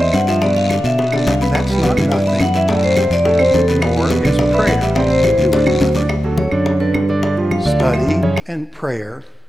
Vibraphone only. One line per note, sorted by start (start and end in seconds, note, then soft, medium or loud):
0.01 0.14 E5 medium
0.14 0.20 F#5 medium
0.29 0.41 E5 medium
0.43 0.49 D5 loud
0.56 0.82 F5 loud
0.85 1.11 E5 loud
1.13 1.27 D5 loud
1.28 1.47 F5 medium
1.70 2.13 B4 medium
2.13 2.19 D5 medium
2.27 2.41 E5 medium
2.42 2.54 F#5 medium
2.56 2.68 E5 medium
2.70 2.82 D5 loud
2.84 3.10 C5 medium
3.13 3.41 D5 loud
3.41 3.53 C5 medium
3.55 3.74 A4 medium
3.97 4.41 B4 medium
4.40 4.53 D5 medium
4.54 4.60 E5 medium
4.68 4.82 F#5 medium
4.83 4.97 E5 medium
4.96 5.02 D5 medium
5.11 5.92 C5 medium
6.38 6.77 C#5 medium
6.80 7.07 B4 medium
7.52 7.91 F5 medium
7.95 8.21 E5 medium